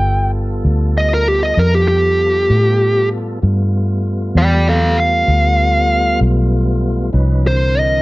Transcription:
Already playing: fingered electric bass G1, tonewheel organ G3 B3 F4 A4, lead electric guitar G5
0.65 fingered electric bass D2
0.98 lead electric guitar D#5
1.14 lead electric guitar A#4
1.28 lead electric guitar G4
1.43 lead electric guitar D#5
1.57 fingered electric bass F2, lead electric guitar A#4
1.75 lead electric guitar G4
1.88 lead electric guitar G4
2.50 fingered electric bass A2
3.42 fingered electric bass G2, tonewheel organ G3 A3 B3 F4
4.35 fingered electric bass E2, lead electric guitar D5 G5
4.69 lead electric guitar A4 F5
5.00 lead electric guitar F5
5.28 fingered electric bass D2
6.21 fingered electric bass B1
7.13 fingered electric bass C2, tonewheel organ F3 C#4 D#4 B4
7.44 tonewheel organ D3 E3 C4 A#4, lead electric guitar C5
7.79 lead electric guitar D#5

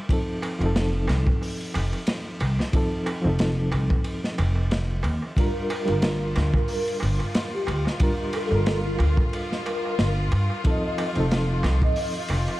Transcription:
Already playing: reed electric piano A#4
0.09 reed electric piano F3 C4 D#4 A4, kick, ride, darbuka tek
0.42 ride, darbuka tek
0.59 upright bass F1, reed electric piano F3 C4, ride, darbuka tek
0.63 reed electric piano D#4 A4
0.75 snare, ride, darbuka tek
1.08 upright bass C2, snare, ride, darbuka tek
1.27 kick, darbuka tek
1.42 open hi-hat, darbuka tek
1.61 ride
1.74 upright bass F1, ride, darbuka tek
1.93 ride, darbuka tek
2.07 snare, ride, darbuka tek
2.40 upright bass C2, ride, darbuka tek
2.59 snare, darbuka tek
2.73 reed electric piano F3 C4 D#4 A4, kick, ride, darbuka tek
3.06 ride, darbuka tek
3.22 upright bass F1, reed electric piano F3 C4, darbuka tek
3.27 reed electric piano D#4 A4
3.39 snare, ride, darbuka tek
3.72 upright bass C2, ride, darbuka tek
3.90 kick, darbuka tek
4.04 ride, darbuka tek
4.24 snare
4.38 upright bass F1, ride, darbuka tek
4.55 darbuka tek
4.71 snare, ride, darbuka tek
5.03 upright bass D#2, ride, darbuka tek
5.22 darbuka tek
5.36 reed electric piano G3 D4 F4, violin section F4, soft synth lead A#4, kick, ride, darbuka tek
5.40 reed electric piano A#4
5.70 ride, darbuka tek
5.85 upright bass G1, reed electric piano G3 D4, ride, darbuka tek
5.90 reed electric piano F4 A#4
6.02 snare, ride, darbuka tek
6.35 upright bass D2, snare, ride, darbuka tek
6.54 soft synth lead A#4, kick, darbuka tek
6.68 open hi-hat, darbuka tek
6.88 ride
7.00 upright bass G1, ride, darbuka tek
7.19 ride, darbuka tek
7.34 snare, ride, darbuka tek
7.53 soft synth lead G4
7.67 upright bass D2, ride, darbuka tek
7.85 snare, darbuka tek
7.99 reed electric piano G3 D4 F4 A#4, kick, ride, darbuka tek
8.33 soft synth lead A4, ride, darbuka tek
8.49 upright bass G1, reed electric piano G3 D4, darbuka tek
8.53 reed electric piano F4 A#4
8.66 snare, ride, darbuka tek
8.85 soft synth lead F4
8.99 upright bass D2, ride, darbuka tek
9.17 kick, darbuka tek
9.33 ride, darbuka tek
9.52 snare
9.66 soft synth lead A#4, ride, darbuka tek
9.85 darbuka tek
9.99 upright bass G1, snare, ride, darbuka tek
10.32 upright bass G2, ride, darbuka tek
10.50 darbuka tek
10.64 reed electric piano F3 C4 D#4 A4, soft synth lead D#5, kick, ride, darbuka tek
10.98 ride, darbuka tek
11.13 upright bass F1, reed electric piano F3 C4 D#4, ride, darbuka tek
11.20 reed electric piano A4
11.31 snare, ride, darbuka tek
11.63 upright bass C2, snare, ride, darbuka tek
11.82 soft synth lead D#5, kick, darbuka tek
11.96 open hi-hat, darbuka tek
12.14 ride
12.28 upright bass F1, ride, darbuka tek
12.47 ride, darbuka tek

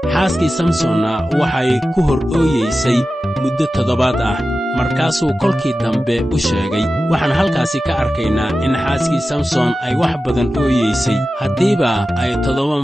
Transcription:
0.03 fm bass D2, tine electric piano B3 D4 F#4 B4, analog synth lead D5
0.29 fm bass E2, tine electric piano B3 D4 F#4 A4, analog synth lead E5
0.67 fm bass E2
0.80 fm bass E3
1.19 fm bass E2
1.31 fm bass E3, analog synth lead F#5
1.70 fm bass A2
1.82 fm bass E3
2.08 fm bass C2, tine electric piano A#3 D4 F4 G4
2.21 fm bass A#1
2.34 fm bass C2, analog synth lead A#4
2.60 analog synth lead E5
2.72 fm bass C2
2.85 fm bass C3
2.98 analog synth lead D5
3.10 analog synth lead D5
3.24 fm bass G2
3.36 fm bass C3
3.75 fm bass G2
3.88 fm bass F2
4.13 fm bass A#1, tine electric piano A#3 D4 F4 A4, analog synth lead F5
4.38 fm bass C2, tine electric piano A#3 D4 F4 G4, analog synth lead F5
4.77 fm bass C2
4.90 fm bass C3
5.29 fm bass G2
5.41 fm bass C3, analog synth lead D5
5.80 fm bass A#2
5.93 fm bass C3
6.18 fm bass C2, tine electric piano A#3 D4 F4 A4
6.31 fm bass D2
6.44 fm bass E2, tine electric piano B3 D4 F#4 A4, analog synth lead B4
6.71 analog synth lead E5
6.83 fm bass E2
6.96 fm bass E3
7.21 analog synth lead D5
7.34 fm bass E2
7.47 fm bass E3
7.86 fm bass E2
7.98 fm bass D2
8.23 fm bass D2, tine electric piano B3 D4 F#4 A4, analog synth lead D5
8.49 fm bass E2, tine electric piano B3 D4 F#4 A4, analog synth lead E5
8.88 fm bass E2
9.00 fm bass E3
9.39 fm bass E2
9.52 fm bass E3, analog synth lead F#5
9.90 fm bass A2
10.03 fm bass E3
10.28 fm bass C2, tine electric piano A#3 D4 F4 G4
10.41 fm bass A#1
10.54 fm bass C2, analog synth lead D5
10.81 analog synth lead F5
10.93 fm bass C2
11.06 fm bass C3, analog synth lead E5
11.32 analog synth lead D5
11.45 fm bass G2
11.57 fm bass C3, analog synth lead F5
11.96 fm bass G2
12.09 fm bass F2
12.34 fm bass A#1, tine electric piano A#3 D4 F4 A4

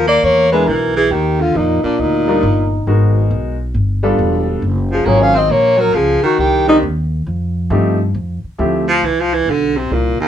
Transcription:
Already playing: upright bass D#2
0.07 baritone saxophone A#3, alto saxophone D5
0.23 upright bass E2, baritone saxophone A#3, alto saxophone C#5
0.52 baritone saxophone G#3, grand piano G#3 B3 D4 E4 A#4, alto saxophone B4
0.67 upright bass B1, baritone saxophone E3, alto saxophone A#4
0.96 baritone saxophone E3, alto saxophone G#4
1.11 upright bass D#2, baritone saxophone D#3, alto saxophone G4
1.40 baritone saxophone D3, alto saxophone F4
1.55 upright bass F2, baritone saxophone A#2, alto saxophone D#4
1.83 baritone saxophone A#2, alto saxophone D4, muted upright bass stroke
1.99 upright bass D2, baritone saxophone A#2, alto saxophone D#4
2.28 grand piano G3 D4 D#4 F4 A#4
2.43 upright bass G1
2.87 upright bass G#1, grand piano G#3 B3 D#4 F#4 A#4
3.31 upright bass B1
3.74 upright bass G1
4.03 grand piano G3 B3 D4 F4 A4
4.18 upright bass E1
4.62 upright bass F#1
4.91 baritone saxophone F3, alto saxophone G#4
5.06 upright bass G#1, grand piano F#3 A#3 C#4 F4 G#4, baritone saxophone A#3, alto saxophone C#5
5.21 baritone saxophone C#4, alto saxophone F5
5.35 baritone saxophone C4, alto saxophone D#5
5.50 upright bass A#1, baritone saxophone A#3, alto saxophone C#5
5.78 baritone saxophone F#3, alto saxophone A#4
5.94 upright bass C#2, baritone saxophone F3, alto saxophone G#4
6.23 baritone saxophone D#3, alto saxophone F#4, muted upright bass stroke
6.38 upright bass C2, baritone saxophone D#3, alto saxophone G4
6.67 baritone saxophone C3, grand piano D#3 A#3 C4 D4 G4, alto saxophone D#4
6.83 upright bass D#2
7.27 upright bass F2
7.70 upright bass G2, grand piano F3 A3 C4 D#4 G4
8.14 upright bass F2
8.44 muted upright bass stroke
8.58 upright bass D2, grand piano F3 A3 C4 E4 G4
8.88 baritone saxophone F3
9.02 upright bass C2, baritone saxophone E3
9.21 baritone saxophone F3
9.34 baritone saxophone E3
9.46 upright bass B1
9.51 baritone saxophone D3
9.77 baritone saxophone C3
9.90 upright bass C2, baritone saxophone A#2
10.21 baritone saxophone D#2

